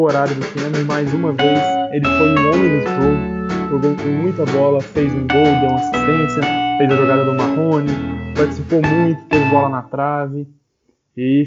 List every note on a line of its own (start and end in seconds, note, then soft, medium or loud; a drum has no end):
0.09 snare medium
0.25 snare medium
0.41 snare medium
0.57 snare medium
0.73 snare loud
0.90 snare loud
1.05 1.83 A1 medium
1.05 1.29 C#3 medium
1.05 1.29 E3 medium
1.05 1.29 A3 medium
1.05 1.29 C#4 medium
1.05 1.29 G#4 medium
1.05 brush sweep soft
1.05 snare soft
1.39 1.84 C#4 medium
1.39 1.84 F#5 loud
1.54 1.66 C#3 medium
1.54 1.67 E3 medium
1.54 1.67 A3 medium
1.54 1.67 C#4 medium
1.54 1.67 G#4 medium
1.54 snare medium
1.54 hi-hat pedal medium
2.02 2.81 E1 medium
2.02 2.26 C#3 medium
2.02 2.26 E3 medium
2.02 2.26 A3 medium
2.02 2.26 C#4 medium
2.02 2.35 C#4 medium
2.02 2.27 G#4 medium
2.02 2.38 E5 loud
2.02 brush sweep soft
2.02 snare soft
2.37 2.51 A3 medium
2.37 2.52 C#5 loud
2.52 2.64 C#3 medium
2.52 2.64 E3 medium
2.52 2.82 G#3 medium
2.52 2.64 A3 medium
2.52 2.64 C#4 medium
2.52 2.64 G#4 medium
2.52 2.86 B4 medium
2.52 snare medium
2.52 hi-hat pedal medium
2.85 4.76 F#3 medium
2.85 4.76 A4 medium
2.85 snare soft
3.00 3.78 D2 loud
3.00 3.23 D3 medium
3.00 3.23 F#3 medium
3.00 3.24 A3 medium
3.00 3.24 E4 medium
3.00 3.24 F#4 medium
3.00 brush sweep soft
3.00 snare soft
3.49 3.61 D3 medium
3.49 3.62 F#3 medium
3.49 3.62 A3 medium
3.49 3.62 E4 medium
3.49 3.62 F#4 medium
3.49 snare medium
3.49 hi-hat pedal soft
3.82 snare soft
3.97 4.75 A1 medium
3.97 4.20 D3 medium
3.97 4.21 F#3 medium
3.97 4.21 A3 medium
3.97 4.21 E4 medium
3.97 4.21 F#4 medium
3.97 brush sweep medium
3.97 snare soft
4.46 4.58 D3 medium
4.46 4.58 F#3 medium
4.46 4.59 A3 medium
4.46 4.59 E4 medium
4.46 4.59 F#4 medium
4.46 snare medium
4.46 hi-hat pedal medium
4.79 snare soft
4.95 5.73 E2 loud
4.95 5.18 E3 medium
4.95 5.18 B3 medium
4.95 5.19 D4 medium
4.95 5.19 G#4 medium
4.95 brush sweep soft
4.95 snare soft
5.30 5.89 D4 medium
5.30 5.89 F#5 loud
5.44 5.56 E3 medium
5.44 5.56 B3 medium
5.44 5.57 D4 medium
5.44 5.57 G#4 medium
5.44 snare medium
5.44 hi-hat pedal medium
5.77 snare soft
5.92 6.70 B1 loud
5.92 6.16 E3 medium
5.92 6.16 B3 medium
5.92 6.38 B3 medium
5.92 6.16 D4 medium
5.92 6.16 G#4 medium
5.92 6.42 E5 medium
5.92 brush sweep soft
5.92 snare soft
6.41 6.53 E3 medium
6.41 6.54 B3 medium
6.41 6.54 D4 medium
6.41 6.87 D4 medium
6.41 6.54 G#4 medium
6.41 6.87 F#5 medium
6.41 snare medium
6.41 hi-hat pedal medium
6.89 7.67 A1 medium
6.89 7.13 C#3 medium
6.89 7.13 E3 medium
6.89 7.13 A3 medium
6.89 8.31 C#4 medium
6.89 7.13 C#4 medium
6.89 7.13 G#4 medium
6.89 8.32 E5 medium
6.89 brush sweep soft
6.89 snare soft
7.37 7.50 C#3 medium
7.37 7.50 E3 medium
7.37 7.50 A3 medium
7.37 7.50 C#4 medium
7.37 7.51 G#4 medium
7.37 snare medium
7.37 hi-hat pedal medium
7.71 snare soft
7.86 8.64 E1 medium
7.86 8.09 C#3 medium
7.86 8.10 E3 medium
7.86 8.10 A3 medium
7.86 8.10 C#4 medium
7.86 8.10 G#4 medium
7.86 brush sweep medium
7.86 snare soft
8.35 8.48 C#3 medium
8.35 8.48 E3 medium
8.35 8.48 A3 medium
8.35 8.48 C#4 medium
8.35 8.48 G#4 medium
8.35 snare medium
8.35 hi-hat pedal medium
8.68 snare soft
8.83 9.02 A1 medium
8.83 9.03 A2 medium
8.83 9.04 C#3 medium
8.83 9.04 E3 medium
8.83 9.04 A3 medium
8.83 9.04 C#4 medium
8.83 9.02 E4 medium
8.83 9.04 G#4 medium
8.83 9.02 A5 medium
8.83 kick medium
8.83 snare medium
9.31 9.63 A1 medium
9.31 9.59 A2 medium
9.31 9.59 C#3 medium
9.31 9.59 E3 medium
9.31 9.59 A3 medium
9.31 9.59 C#4 medium
9.31 9.62 E4 medium
9.31 9.60 G#4 medium
9.31 9.63 A5 medium
9.31 kick loud
9.31 snare medium
9.31 crash medium